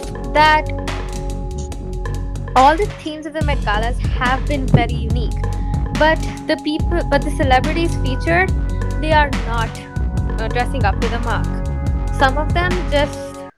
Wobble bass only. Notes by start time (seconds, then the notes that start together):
0.03 F#1
0.79 F#1
1.21 F#1
1.51 C#2
1.72 F#1
2.48 F#1
3.41 F#1
4.17 F#1
4.59 F#1
4.89 C#2
5.10 F#1
5.86 F#1
6.79 F#1
7.55 F#1
7.97 F#1
8.27 C#2
8.48 F#1
9.24 F#1
9.96 B1
10.17 F#1
10.93 F#1
11.35 F#1
11.65 C#2
11.87 F#1
12.62 F#1